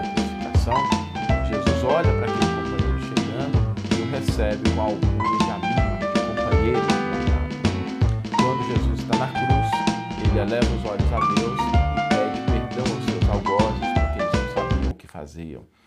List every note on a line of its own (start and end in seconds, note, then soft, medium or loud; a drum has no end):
0.00 0.14 G3 medium
0.00 0.52 G5 loud
0.00 muted upright bass stroke medium
0.00 snare soft
0.15 0.38 D2 medium
0.15 0.38 G3 medium
0.15 0.39 B3 medium
0.15 0.38 F4 medium
0.15 snare loud
0.15 hi-hat pedal medium
0.38 0.53 D2 medium
0.38 0.54 B3 soft
0.38 0.53 F4 medium
0.38 snare soft
0.54 0.75 E2 medium
0.54 0.90 A2 medium
0.54 kick loud
0.54 snare soft
0.71 0.74 A#5 medium
0.75 0.90 B5 loud
0.75 muted upright bass stroke medium
0.75 snare soft
0.85 snare soft
0.90 1.13 F2 loud
0.90 1.28 D3 medium
0.90 1.13 A5 medium
0.90 snare loud
0.90 hi-hat pedal loud
1.14 1.28 B1 medium
1.14 1.29 G5 medium
1.14 snare soft
1.22 snare soft
1.29 1.51 C2 medium
1.29 2.01 C3 medium
1.29 1.52 E5 medium
1.29 kick loud
1.29 snare soft
1.53 1.66 D5 medium
1.53 snare soft
1.66 1.89 E2 medium
1.66 1.88 E3 medium
1.66 1.89 A#3 medium
1.66 1.89 C4 medium
1.66 1.88 E4 medium
1.66 1.89 C#5 medium
1.66 snare loud
1.66 hi-hat pedal medium
1.89 2.04 C4 soft
1.89 2.03 E4 medium
1.89 2.03 C5 medium
1.89 muted upright bass stroke medium
1.89 snare soft
2.04 2.76 G2 medium
2.04 2.26 G2 loud
2.04 2.26 A4 medium
2.04 kick loud
2.04 snare soft
2.27 2.39 G4 loud
2.27 snare soft
2.35 snare soft
2.40 2.63 E2 medium
2.40 2.63 E3 medium
2.40 2.63 A#3 medium
2.40 2.64 C4 loud
2.40 2.62 E4 loud
2.40 3.49 G4 loud
2.40 snare loud
2.40 hi-hat pedal medium
2.63 2.78 C2 medium
2.63 2.79 C4 medium
2.63 2.78 E4 medium
2.63 snare soft
2.78 3.01 C2 medium
2.78 3.50 C3 medium
2.78 kick loud
2.78 snare soft
3.02 muted upright bass stroke medium
3.02 snare soft
3.15 3.38 G2 medium
3.15 3.38 E3 medium
3.15 3.38 A#3 medium
3.15 3.38 C4 medium
3.15 3.38 E4 medium
3.15 snare loud
3.15 hi-hat pedal medium
3.39 3.53 G2 medium
3.39 3.54 C4 medium
3.39 3.53 E4 medium
3.39 snare soft
3.53 4.25 G2 medium
3.53 3.76 A2 loud
3.53 kick loud
3.53 snare soft
3.77 muted upright bass stroke medium
3.77 snare soft
3.84 snare soft
3.89 4.13 A#2 loud
3.89 4.12 E3 medium
3.89 4.13 A#3 medium
3.89 4.13 C4 loud
3.89 4.11 E4 loud
3.89 snare loud
3.89 hi-hat pedal loud
4.12 4.28 G2 loud
4.12 4.28 C4 soft
4.12 4.27 E4 medium
4.12 snare soft
4.28 4.50 C2 loud
4.28 5.00 C3 loud
4.28 kick loud
4.28 snare soft
4.51 muted upright bass stroke medium
4.51 snare soft
4.65 4.88 E2 medium
4.65 4.87 E3 medium
4.65 4.88 A#3 medium
4.65 4.88 C4 medium
4.65 4.85 E4 medium
4.65 snare loud
4.65 hi-hat pedal medium
4.86 5.03 C4 soft
4.86 5.01 E4 medium
4.86 muted upright bass stroke medium
4.86 snare soft
5.02 5.25 G2 medium
5.02 5.38 E3 medium
5.02 kick loud
5.02 snare soft
5.20 5.22 B5 medium
5.24 5.39 C6 loud
5.24 muted upright bass stroke medium
5.24 snare soft
5.33 snare soft
5.39 5.63 E2 loud
5.39 5.75 F3 medium
5.39 5.62 A5 medium
5.39 snare loud
5.39 hi-hat pedal loud
5.63 5.77 A1 medium
5.63 5.77 G5 loud
5.63 snare soft
5.70 snare soft
5.76 6.00 G1 medium
5.76 6.13 G3 medium
5.76 6.00 E5 medium
5.76 kick loud
5.76 snare soft
6.00 6.14 D5 medium
6.00 muted upright bass stroke medium
6.00 snare soft
6.14 6.37 D2 medium
6.14 6.36 G3 medium
6.14 6.37 B3 medium
6.14 6.35 F4 medium
6.14 6.36 D5 medium
6.14 snare loud
6.14 hi-hat pedal medium
6.37 6.52 D2 medium
6.37 6.52 B3 soft
6.37 6.51 F4 medium
6.37 6.51 D5 loud
6.37 snare soft
6.51 6.74 E2 loud
6.51 7.24 D3 medium
6.51 6.74 A4 loud
6.51 kick loud
6.51 snare soft
6.74 6.87 G4 loud
6.74 snare soft
6.82 snare soft
6.88 7.11 F2 medium
6.88 7.11 G3 medium
6.88 7.97 B3 medium
6.88 7.12 B3 medium
6.88 7.10 F4 loud
6.88 7.25 G4 loud
6.88 snare loud
6.88 hi-hat pedal loud
7.12 7.26 C2 medium
7.12 7.27 B3 soft
7.12 7.26 F4 medium
7.12 snare soft
7.20 snare soft
7.26 7.48 D2 medium
7.26 7.62 D3 medium
7.26 kick loud
7.26 snare soft
7.49 muted upright bass stroke medium
7.49 snare soft
7.63 7.86 F#2 medium
7.63 7.86 D3 medium
7.63 7.86 A3 medium
7.63 7.86 C4 medium
7.63 7.84 F#4 medium
7.63 snare loud
7.63 hi-hat pedal medium
7.86 8.01 C4 soft
7.86 8.00 F#4 medium
7.86 snare soft
8.01 8.73 A2 medium
8.01 8.23 A2 loud
8.01 kick loud
8.01 snare soft
8.23 muted upright bass stroke medium
8.23 snare soft
8.32 8.37 A#5 medium
8.32 snare soft
8.37 8.60 F#2 loud
8.37 8.60 D3 medium
8.37 8.60 A3 loud
8.37 8.61 C4 loud
8.37 8.59 F#4 loud
8.37 8.75 B5 loud
8.37 snare loud
8.37 hi-hat pedal medium
8.60 8.75 D2 medium
8.60 8.76 C4 medium
8.60 8.75 F#4 medium
8.60 snare soft
8.69 snare soft
8.75 8.97 C2 loud
8.75 9.47 C3 medium
8.75 kick loud
8.75 snare soft
8.98 muted upright bass stroke medium
8.98 snare soft
9.12 9.34 G2 medium
9.12 9.48 E3 medium
9.12 9.49 A#3 medium
9.12 9.49 C4 medium
9.12 9.49 E4 medium
9.12 9.35 A5 medium
9.12 snare loud
9.12 hi-hat pedal medium
9.35 9.49 G2 medium
9.35 9.48 G5 loud
9.35 snare soft
9.50 9.72 A2 loud
9.50 9.86 E3 medium
9.50 9.71 G5 loud
9.50 kick loud
9.50 snare soft
9.73 10.43 G5 loud
9.73 10.23 A#5 loud
9.73 snare soft
9.80 snare soft
9.87 10.09 A#2 medium
9.87 10.23 F3 medium
9.87 snare loud
9.87 hi-hat pedal medium
10.10 10.24 F1 medium
10.10 snare soft
10.18 snare soft
10.25 10.47 G1 medium
10.25 10.60 G3 loud
10.25 kick loud
10.25 snare soft
10.48 snare soft
10.61 10.84 B1 medium
10.61 10.97 G3 medium
10.61 10.98 B3 medium
10.61 10.99 F4 medium
10.61 snare loud
10.61 hi-hat pedal medium
10.84 muted upright bass stroke medium
10.84 snare soft
10.99 11.21 D2 loud
10.99 11.71 D3 loud
10.99 kick loud
10.99 snare soft
11.17 11.19 C#6 medium
11.21 11.58 D6 loud
11.21 snare soft
11.30 snare soft
11.36 11.58 B1 loud
11.36 11.58 G3 medium
11.36 11.59 B3 medium
11.36 11.58 F4 loud
11.36 snare loud
11.36 hi-hat pedal loud
11.59 11.73 C#2 medium
11.59 11.74 B3 soft
11.59 11.73 F4 medium
11.59 11.73 A#5 medium
11.59 snare soft
11.67 snare soft
11.73 11.96 D2 medium
11.73 12.09 D3 medium
11.73 11.95 F5 medium
11.73 kick loud
11.73 snare soft
11.97 12.11 F5 medium
11.97 snare soft
12.10 12.32 A2 loud
12.10 12.32 D3 medium
12.10 12.33 A3 medium
12.10 12.34 C4 medium
12.10 12.33 F#4 medium
12.10 12.81 D5 medium
12.10 12.83 F#5 loud
12.10 snare loud
12.10 hi-hat pedal medium
12.33 12.47 A2 medium
12.33 12.49 C4 soft
12.33 12.48 F#4 medium
12.33 snare soft
12.48 13.19 A2 medium
12.48 12.70 B2 medium
12.48 kick loud
12.48 snare soft
12.70 muted upright bass stroke medium
12.70 snare soft
12.79 snare soft
12.84 13.06 C3 loud
12.84 13.06 D3 medium
12.84 13.07 A3 loud
12.84 13.07 C4 medium
12.84 13.05 F#4 loud
12.84 snare medium
12.84 hi-hat pedal loud
13.06 13.21 A2 medium
13.06 13.22 C4 soft
13.06 13.21 F#4 medium
13.06 snare medium
13.21 13.43 G1 medium
13.21 13.56 G3 medium
13.21 kick loud
13.21 snare soft
13.33 snare soft
13.43 13.59 B5 medium
13.43 muted upright bass stroke medium
13.43 snare soft
13.57 13.80 B1 medium
13.57 13.80 G3 medium
13.57 13.81 B3 medium
13.57 13.79 F4 medium
13.57 13.82 A5 medium
13.57 kick medium
13.57 snare loud
13.57 hi-hat pedal medium
13.81 13.96 B3 soft
13.81 13.95 F4 medium
13.81 13.96 G5 medium
13.81 snare soft
13.95 14.18 D2 loud
13.95 14.31 E3 medium
13.95 14.19 E5 medium
13.95 kick loud
13.95 snare soft
14.19 14.33 D5 loud
14.19 snare soft
14.32 14.56 B1 loud
14.32 14.69 D3 medium
14.32 14.56 B4 medium
14.32 kick loud
14.32 snare loud
14.32 hi-hat pedal medium
14.56 14.70 B1 medium
14.56 14.70 G4 medium
14.56 14.71 C5 medium
14.56 snare soft
14.70 14.91 C2 loud
14.70 14.91 C3 medium
14.70 kick loud
14.70 snare soft
14.83 snare soft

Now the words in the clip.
à crucificação, Jesus olha para aquele companheiro chegando e o recebe com a alcunha de amigo, de companheiro de jornada. Quando Jesus está na cruz, ele eleva os olhos a Deus e pede perdão aos seus algozes porque eles não sabiam o que faziam.